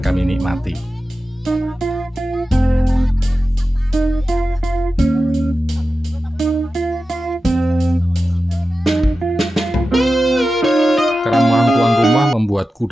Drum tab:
HH |x-x-x-x-x-x-x-|x-x-x-x-x-x-x-|x-x-x-x-x-x-x-|x-x-x-x-------|
SD |--------------|--------------|--------------|--------o--oo-|
FT |--------------|--------------|--------------|-------------o|
BD |--------------|--------------|--------------|---------o----|

HH |--------------|
SD |--------------|
FT |--------------|
BD |--------------|